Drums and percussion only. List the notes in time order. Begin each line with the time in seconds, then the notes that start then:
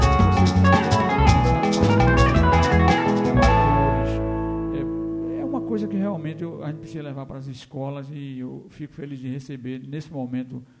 0.02 kick, closed hi-hat, shekere
0.11 shekere
0.19 kick, closed hi-hat, high conga
0.37 closed hi-hat, low conga, low agogo
0.46 low conga, shekere
0.56 closed hi-hat, low conga
0.65 shekere
0.73 snare, closed hi-hat, high conga, low conga, low agogo
0.82 low conga, shekere
0.92 closed hi-hat, shekere
1.00 low conga
1.10 closed hi-hat
1.27 kick, closed hi-hat, high conga, low conga, low agogo, shekere
1.36 low conga
1.46 closed hi-hat, shekere
1.55 low conga
1.63 closed hi-hat, low agogo
1.72 low conga, shekere
1.81 snare, closed hi-hat, high conga
1.90 shekere
2.00 closed hi-hat, low agogo
2.08 low conga
2.18 kick, closed hi-hat, shekere
2.28 shekere
2.35 kick, closed hi-hat, high conga, shekere
2.53 closed hi-hat, low agogo
2.61 low conga, shekere
2.71 closed hi-hat, high conga
2.88 snare, closed hi-hat, high conga, low agogo, shekere
3.07 closed hi-hat, low conga
3.16 shekere
3.24 closed hi-hat, low conga, shekere
3.42 kick, floor tom, crash, high conga, low agogo, shekere